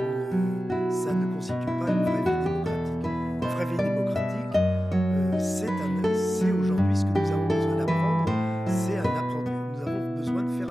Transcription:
0.00 1.45 B2 soft
0.00 0.68 G4 medium
0.31 1.08 F#3 soft
0.70 1.50 E4 soft
0.70 1.45 F#4 soft
1.10 1.49 F#3 soft
1.49 2.25 B2 soft
1.67 1.88 E4 soft
1.87 2.23 F#3 soft
1.87 2.08 D4 medium
1.87 2.24 D#4 soft
2.07 2.27 E4 soft
2.26 3.43 E2 soft
2.26 2.46 F#4 medium
2.46 2.65 G4 medium
2.66 3.42 B2 soft
2.66 3.03 A4 medium
3.04 4.18 E4 soft
3.04 3.41 B4 medium
3.42 4.16 B2 soft
3.42 3.78 C5 medium
3.79 4.56 G3 soft
3.79 4.15 D5 medium
4.16 4.55 B2 soft
4.16 4.53 E5 medium
4.54 6.74 F#2 soft
4.54 4.92 D#5 medium
4.92 5.67 F#3 soft
4.92 5.65 C#5 medium
5.32 6.42 D#4 soft
5.67 6.40 F#3 soft
5.67 6.03 B4 medium
6.04 6.79 A3 soft
6.04 6.75 A4 medium
6.41 6.78 F#3 soft
6.78 8.22 G2 medium
7.15 7.87 E3 soft
7.15 7.49 G4 medium
7.50 8.26 E4 medium
7.50 7.86 A4 medium
7.88 8.26 E3 soft
7.88 8.25 B4 medium
8.27 9.03 A2 medium
8.27 9.02 C5 medium
8.66 9.02 F#3 soft
8.66 9.02 E4 soft
9.04 10.64 B2 soft
9.04 10.69 B4 medium
9.46 10.26 B3 soft
9.87 10.68 E4 soft
10.27 10.68 B3 soft

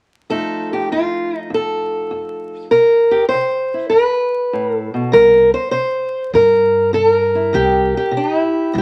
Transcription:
0.30 0.86 F2 medium
0.30 2.69 F3 soft
0.30 2.70 A3 soft
0.30 1.37 D#4 soft
0.30 0.71 A4 loud
0.73 0.91 G4 medium
0.92 1.47 F2 medium
0.92 1.37 F4 medium
1.37 1.51 D#4 medium
1.50 2.06 F2 medium
1.54 2.71 A4 medium
2.11 2.67 F2 medium
2.71 3.28 C3 medium
2.71 3.28 A#4 medium
3.11 3.23 G4 medium
3.29 3.89 C5 medium
3.34 3.89 C3 medium
3.74 3.90 E4 soft
3.90 4.48 G2 medium
3.90 4.77 B4 medium
4.53 4.93 A2 medium
4.77 5.12 A4 medium
4.94 5.13 B2 medium
5.12 5.50 C2 medium
5.12 5.69 C3 medium
5.12 5.53 A#4 loud
5.54 5.70 C5 medium
5.71 6.29 C3 medium
5.71 6.32 C5 loud
6.34 7.50 G2 medium
6.34 6.90 C3 medium
6.34 6.93 A#4 medium
6.93 7.50 C3 medium
6.93 7.08 A4 medium
7.08 8.14 A#4 medium
7.35 7.54 E4 soft
7.53 7.91 C2 medium
7.53 8.10 C3 medium
7.53 7.95 G4 loud
7.97 8.76 G4 medium
8.11 8.69 C3 medium
8.17 8.37 D#4 medium
8.37 8.82 E4 medium
8.73 8.82 G2 medium
8.73 8.82 C3 medium
8.78 8.82 G4 medium

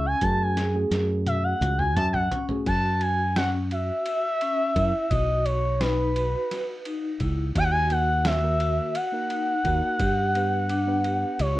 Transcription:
0.00 0.14 C#2 medium
0.00 0.14 C#4 medium
0.06 0.25 G#5 loud
0.21 0.84 F#2 loud
0.21 0.62 A3 medium
0.21 0.62 C#4 medium
0.21 0.49 F#4 medium
0.21 0.62 F#4 medium
0.21 0.63 G#4 medium
0.21 0.44 A5 loud
0.21 kick loud
0.21 closed hi-hat medium
0.42 0.76 G#5 medium
0.57 1.10 G#4 medium
0.57 snare medium
0.57 closed hi-hat medium
0.74 1.81 A3 medium
0.74 1.81 C#4 medium
0.74 1.81 F#4 medium
0.74 1.82 G#4 medium
0.91 1.53 F#2 medium
0.91 snare medium
0.91 closed hi-hat medium
1.26 1.53 F#4 medium
1.26 1.45 E5 medium
1.26 closed hi-hat medium
1.26 high tom medium
1.44 1.80 F#5 medium
1.61 1.96 C#2 medium
1.61 2.15 F#4 medium
1.61 closed hi-hat medium
1.61 mid tom medium
1.78 1.95 G#5 loud
1.78 mid tom medium
1.95 2.27 F#2 loud
1.95 2.12 A5 loud
1.95 closed hi-hat medium
1.95 mid tom medium
2.13 2.46 F#5 medium
2.13 floor tom medium
2.32 2.58 C#4 medium
2.32 closed hi-hat medium
2.32 floor tom loud
2.49 2.67 A3 medium
2.49 2.67 C#4 medium
2.49 2.67 F#4 medium
2.49 2.68 G#4 medium
2.49 floor tom medium
2.66 3.90 F#2 medium
2.66 3.20 F#4 medium
2.66 3.03 A5 loud
2.66 kick medium
2.66 ride medium
3.01 3.35 G#5 loud
3.01 ride medium
3.36 3.63 C#4 medium
3.36 3.50 F#5 medium
3.36 snare loud
3.36 ride medium
3.71 4.24 F#4 medium
3.71 5.12 E5 loud
3.71 ride medium
4.06 ride medium
4.41 4.68 C#4 medium
4.41 ride medium
4.76 4.91 F#2 loud
4.76 5.03 E4 medium
4.76 kick medium
4.76 ride medium
5.10 6.34 B1 loud
5.10 5.64 F#4 medium
5.10 5.46 D#5 medium
5.10 kick loud
5.10 ride medium
5.45 5.82 C#5 medium
5.45 ride medium
5.80 6.08 D#4 medium
5.80 7.20 B4 medium
5.80 snare medium
5.80 ride medium
6.16 6.69 F#4 medium
6.16 ride medium
6.51 snare soft
6.51 ride medium
6.85 7.12 D#4 medium
6.85 ride medium
7.20 7.51 C#2 medium
7.20 7.47 E4 medium
7.20 kick medium
7.20 ride medium
7.55 8.79 D#2 loud
7.55 8.09 F#4 medium
7.55 7.65 G#5 loud
7.55 kick loud
7.55 ride medium
7.64 7.72 F#5 medium
7.71 7.93 G#5 loud
7.90 8.30 A#3 medium
7.90 8.30 D#4 medium
7.90 8.31 F#4 medium
7.90 8.31 A#4 medium
7.90 8.28 F#5 loud
7.90 ride medium
8.25 8.52 F#4 medium
8.25 8.97 E5 loud
8.25 snare loud
8.25 ride medium
8.42 8.96 D#3 medium
8.42 8.96 A#3 medium
8.42 8.96 F#4 medium
8.42 8.97 A#4 medium
8.60 9.13 F#4 medium
8.60 ride medium
8.95 11.39 F#5 loud
8.95 ride medium
9.12 9.52 A#3 medium
9.12 9.53 D#4 medium
9.12 9.53 F#4 medium
9.12 9.53 A#4 medium
9.30 9.57 D#4 medium
9.30 ride medium
9.65 9.80 D#2 loud
9.65 10.00 A#3 medium
9.65 10.01 D#4 medium
9.65 9.92 F#4 medium
9.65 10.01 F#4 medium
9.65 10.01 A#4 medium
9.65 kick medium
9.65 ride medium
9.99 11.23 G2 loud
9.99 10.53 G4 medium
9.99 kick loud
9.99 ride medium
10.35 10.75 B3 medium
10.35 10.75 D4 medium
10.35 10.76 G4 medium
10.35 10.76 B4 medium
10.35 ride medium
10.69 10.96 D4 medium
10.69 ride medium
10.87 11.39 B3 medium
10.87 11.40 D4 medium
10.87 11.40 G4 medium
10.87 11.40 B4 medium
11.04 11.57 G4 medium
11.04 ride medium
11.39 11.59 C#2 loud
11.39 11.59 C#5 medium
11.39 ride medium
11.55 11.59 C#4 medium
11.55 11.59 F4 medium

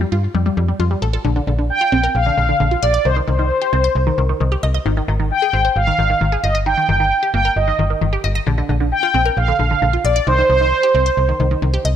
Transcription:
0.01 0.11 G3 medium
0.12 0.28 G2 medium
0.12 0.22 F4 medium
0.35 0.50 F2 loud
0.35 0.45 G3 medium
0.46 0.56 G3 medium
0.57 0.73 F2 loud
0.57 0.67 G3 medium
0.68 0.78 G3 medium
0.80 0.95 F2 loud
0.80 0.90 F4 medium
0.91 1.01 G3 medium
1.02 1.18 A1 loud
1.02 1.12 A4 medium
1.13 1.24 A4 medium
1.25 1.41 A#1 loud
1.25 1.35 D3 loud
1.36 1.46 D3 medium
1.47 1.71 A#1 loud
1.47 1.57 D3 medium
1.59 1.69 D3 medium
1.70 2.16 G5 loud
1.81 1.91 F4 medium
1.92 2.08 A#1 loud
1.92 2.02 C4 medium
2.03 2.14 A#4 medium
2.15 2.31 A#1 loud
2.15 2.85 F5 loud
2.26 2.36 D3 medium
2.37 2.53 A#1 medium
2.37 2.48 D3 medium
2.49 2.59 D3 medium
2.60 2.76 A#1 loud
2.60 2.70 D3 medium
2.71 2.81 F4 medium
2.83 2.99 A#1 loud
2.83 2.93 D5 medium
2.83 3.06 D5 medium
2.94 3.04 D5 medium
3.05 3.21 C2 loud
3.05 3.15 D#3 medium
3.05 3.16 C5 medium
3.16 3.27 D#3 medium
3.28 3.52 C2 loud
3.28 3.38 D#3 medium
3.28 4.59 C5 medium
3.39 3.49 D#3 medium
3.62 3.72 G4 medium
3.73 3.89 C2 loud
3.73 3.83 C4 medium
3.84 3.94 C5 medium
3.95 4.11 C2 loud
4.07 4.17 D#3 medium
4.18 4.34 C2 loud
4.18 4.28 D#3 medium
4.29 4.39 D#3 medium
4.40 4.56 C2 loud
4.40 4.51 D#3 medium
4.52 4.62 G4 medium
4.63 4.79 C2 loud
4.63 4.73 D#5 medium
4.74 4.84 D#5 medium
4.86 5.01 G#1 loud
4.86 4.96 D#3 loud
4.97 5.07 D#3 medium
5.08 5.32 G#1 loud
5.08 5.18 D#3 medium
5.20 5.30 D#3 medium
5.31 5.77 G5 loud
5.42 5.52 G#4 medium
5.53 5.69 G#1 loud
5.53 5.63 C4 medium
5.65 5.75 C5 medium
5.76 5.92 G#1 loud
5.76 6.46 F5 loud
5.87 5.97 D#3 medium
5.99 6.14 G#1 loud
5.99 6.09 D#3 medium
6.10 6.20 D#3 medium
6.21 6.37 G#1 loud
6.21 6.31 D#3 medium
6.32 6.42 G#4 medium
6.44 6.75 G1 loud
6.44 6.54 D#5 medium
6.55 6.65 D#5 medium
6.66 6.76 D#3 loud
6.66 7.33 G5 loud
6.77 6.87 D#3 medium
6.89 7.12 G1 loud
6.89 6.99 D#3 medium
7.00 7.10 D#3 medium
7.23 7.33 G4 medium
7.34 7.50 G1 loud
7.34 7.44 A#3 medium
7.34 7.57 G5 loud
7.45 7.55 A#4 medium
7.56 7.72 G1 loud
7.56 7.98 D#5 medium
7.68 7.78 D#3 medium
7.79 7.95 G1 loud
7.79 7.89 D#3 medium
7.90 8.00 D#3 medium
8.01 8.17 G1 loud
8.01 8.12 D#3 medium
8.13 8.23 G4 medium
8.24 8.40 G1 loud
8.24 8.34 D#5 medium
8.35 8.45 D#5 medium
8.47 8.62 A#1 loud
8.47 8.57 D3 loud
8.58 8.68 D3 medium
8.69 8.93 A#1 loud
8.69 8.79 D3 medium
8.80 8.91 D3 medium
8.92 9.38 G5 loud
9.03 9.13 F4 medium
9.14 9.30 A#1 loud
9.14 9.24 C4 medium
9.25 9.36 A#4 medium
9.37 9.53 A#1 loud
9.37 10.07 F5 loud
9.48 9.58 D3 medium
9.59 9.75 A#1 medium
9.59 9.69 D3 medium
9.71 9.81 D3 medium
9.82 9.98 A#1 loud
9.82 9.92 D3 medium
9.93 10.03 F4 medium
10.04 10.20 A#1 loud
10.04 10.15 D5 medium
10.04 10.28 D5 medium
10.16 10.26 D5 medium
10.27 10.43 C2 loud
10.27 10.37 D#3 loud
10.27 10.48 C5 loud
10.38 10.48 D#3 medium
10.50 10.73 C2 loud
10.50 10.60 D#3 medium
10.50 11.81 C5 medium
10.61 10.71 D#3 medium
10.83 10.93 G4 medium
10.95 11.10 C2 loud
10.95 11.05 C4 medium
11.06 11.16 C5 medium
11.17 11.33 C2 loud
11.29 11.39 D#3 medium
11.40 11.56 C2 loud
11.40 11.50 D#3 medium
11.51 11.61 D#3 medium
11.62 11.78 C2 loud
11.62 11.72 D#3 medium
11.74 11.84 G4 medium
11.85 11.96 C2 loud
11.85 11.95 D#5 medium

